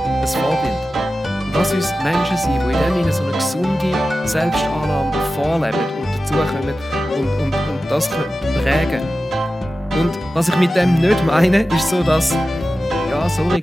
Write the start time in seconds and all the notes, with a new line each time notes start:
Already playing: G5
0.05 C2 C3 C5
0.23 B5
0.34 C2 E3 G3 C4 E4 C5 G5 A5
0.51 G5
0.64 B1 B2 E5
0.94 A1 A2 G3 C4 E4 C5 G5
1.24 G1 G2 B4 D5
1.40 D5
1.53 D3 G3 B3 D4 G4 D5 G5
1.70 B3 G4 F#5
1.84 A1 A2 G5
2.00 A5
2.13 B1 B2 G3 B3 D4 G4 D5 G5 A5
2.30 G5
2.43 C2 C3 B4
2.60 F#5
2.73 E3 G3 C4 E4 C5 E5 G5
2.90 D5
3.03 G2 B2 C5
3.33 C3 G3 C4 E4 C5 G5
3.63 D2 D3 A4 C5
3.80 D5
3.92 D3 A3 D4 F#4 D5 A5
4.10 F#5
4.23 B1 A2
4.40 G5
4.52 A1 D3 A3 D4 F#4 D5 A5
4.69 D4 F#4
4.83 G1 G2 B4 G5
5.12 D3 G3 B3 D4 G4 B4 D5 G5
5.30 A4
5.43 D2 D3 G4
5.72 D3 G3 B3 D4 G4 D5 G5
6.03 G1 G2 A4
6.19 G4
6.32 D3 G3 B3 G4 A4 D5 G5
6.49 B3 G4
6.62 D2 D3 B4
6.79 D5
6.92 D3 G3 B3 G4 D5 G5
7.08 B3 G4 D5
7.22 G1 G2 B4
7.39 D5
7.52 D3 G3 B3 G4 D5 G5
7.69 B4
7.82 A1 A2 D5
7.99 D5
8.11 B1 B2 B3 G4 B4 D5 G5
8.29 D5
8.41 C2 C3 D5
8.59 B4
8.71 E3 G3 C4 E4 C5 D5 G5
8.87 C4 E4 C5
9.01 B1 B2
9.31 A1 A2 C4 E4 C5 G5
9.61 G1 G2
9.91 D3 G3 B3 G4 D5 G5
10.07 B3 G4 B5
10.21 D2 D3
10.38 A5
10.50 D3 G3 B3 G4 D5 G5
10.68 G5
10.81 C2 C3
10.98 E5
11.10 E3 G3 C4 E4 C5 D5 G5
11.28 C5
11.41 G1 G2
11.70 E3 G3 C4 E4 C5 G5 B5
11.88 G5
12.01 C2 C3 E5
12.18 D5
12.30 C2 E3 G3 C4 E4 C5 G5
12.47 D5
12.60 B1 G2 C#5
12.78 C5
12.90 A1 E3 G3 C4 E4 B4 C5 G5
13.07 D5
13.20 G1 G2 A4
13.37 G4
13.50 D3 G3 B3 E4 G4 D5 G5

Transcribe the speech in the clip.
ein Vorbild. Und lass uns Menschen sein, die in dem Sinne so eine gesunde Selbstannahme vorleben und dazukommen und, und, und das prägen Und was ich mit dem nicht meine, ist so, dass, ja, sorry,